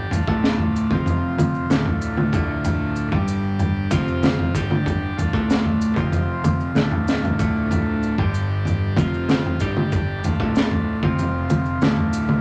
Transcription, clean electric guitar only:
0.00 0.11 G2 medium
0.00 0.11 D3 medium
0.00 0.11 G3 loud
0.13 0.27 D2 medium
0.13 0.27 A2 medium
0.28 0.90 D2 medium
0.28 0.90 A2 medium
0.28 0.91 D3 loud
0.92 1.69 F2 medium
0.92 1.70 C3 medium
0.92 1.70 F3 loud
1.70 2.32 D2 medium
1.70 2.32 A2 medium
1.70 2.33 D3 medium
2.34 3.12 D2 medium
2.34 3.12 A2 loud
2.34 3.12 D3 loud
3.12 3.90 G2 medium
3.12 3.91 D3 medium
3.12 3.91 G3 medium
3.92 4.54 F2 medium
3.92 4.54 C3 medium
3.92 4.54 F3 loud
4.55 5.17 G2 medium
4.55 5.17 D3 medium
4.55 5.17 G3 medium
5.18 5.32 D2 medium
5.18 5.33 A2 medium
5.34 5.96 D2 medium
5.34 5.96 A2 medium
5.34 5.96 D3 medium
5.96 6.75 F2 medium
5.96 6.75 C3 medium
5.96 6.75 F3 medium
6.76 7.38 D2 medium
6.76 7.38 A2 medium
6.76 7.38 D3 medium
7.40 8.17 D2 medium
7.40 8.17 A2 medium
7.40 8.18 D3 medium
8.18 8.96 G2 medium
8.18 8.97 D3 medium
8.18 8.97 G3 medium
8.98 9.60 F2 medium
8.98 9.60 C3 medium
8.98 9.60 F3 medium
9.60 10.23 G2 medium
9.60 10.23 D3 medium
9.60 10.23 G3 loud
10.24 10.39 D2 medium
10.24 10.39 A2 medium
10.40 11.02 D2 medium
10.40 11.02 A2 medium
10.40 11.02 D3 loud
11.03 11.81 F2 medium
11.03 11.81 C3 medium
11.03 11.81 F3 loud
11.82 12.40 D2 medium
11.82 12.40 A2 medium
11.82 12.40 D3 medium

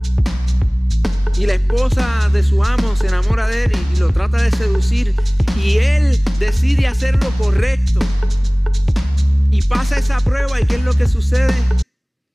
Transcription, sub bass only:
0.00 0.90 B1 loud
0.91 1.03 A1 medium
1.04 2.00 F#1 loud
1.99 2.64 C#2 medium
2.65 3.75 F#1 medium
3.73 4.40 C#2 loud
4.38 4.98 B1 medium
4.96 5.49 F#1 medium
5.48 6.14 C#2 loud
6.13 6.56 F#1 loud
6.56 6.77 C#2 medium
6.79 7.86 B1 medium
7.87 8.00 A1 loud
8.00 8.97 F#1 loud
8.95 9.60 C#2 medium
9.61 10.71 F#1 medium
10.70 11.37 C#2 loud
11.35 11.83 B1 medium

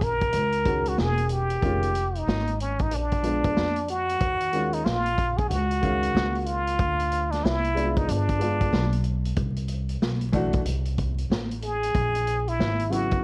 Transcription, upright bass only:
0.00 0.30 A#1 medium
0.34 0.95 C#2 medium
0.98 1.59 E1 medium
1.63 2.24 F1 medium
2.27 2.92 G#1 medium
2.92 3.53 A#1 loud
3.57 4.18 F2 medium
4.21 4.82 D#2 medium
4.86 5.47 A#1 medium
5.50 6.11 C#2 medium
6.14 6.76 C#2 loud
6.79 7.40 D2 medium
7.44 8.05 C2 medium
8.08 8.70 G1 loud
8.73 9.34 B1 loud
9.37 9.98 C2 medium
10.02 10.63 B1 medium
10.65 11.27 C2 medium
11.30 11.92 A1 medium
11.95 12.56 A#1 loud
12.59 13.09 G#1 medium
13.12 muted upright bass stroke soft

